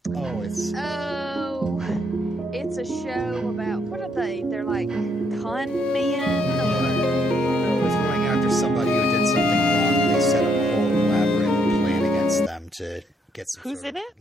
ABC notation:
X:1
M:3/4
L:1/8
Q:1/4=116
K:Fm
V:1 name="Violin"
z6 | z6 | z6 | z4 d2 |
e3 c B2 | A3 z e2 | f3 d c2 | c2 B2 d2 |]
V:2 name="Felt piano"
F,, A, F e F E | F,, A, F e F E | B,, A, F d F D | B,, A, F d F D |
(3F,, C, A, (3C F C (3F C A, | (3F,, C, A, (3C F C (3F C A, | (3B,,, F,, A, (3D F D (3F D A, | (3B,,, F,, A, (3D F D (3F D A, |]
V:3 name="Cello" clef=bass
z6 | z6 | z6 | z6 |
A,6- | A,6 | A,6- | A,4- A, z |]